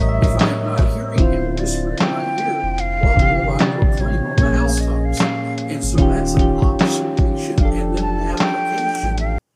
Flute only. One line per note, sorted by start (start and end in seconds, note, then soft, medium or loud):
0.00 0.75 E5 medium
1.19 1.61 C5 loud
1.60 2.01 D5 medium
1.99 2.81 G5 loud
2.80 3.61 F5 loud
3.60 4.02 D5 medium
4.00 4.82 C#5 medium
4.80 5.06 D#5 medium
5.05 5.84 F5 medium
7.60 7.69 F5 medium
8.00 8.42 A5 loud
8.40 9.19 G5 loud
9.20 9.38 F5 loud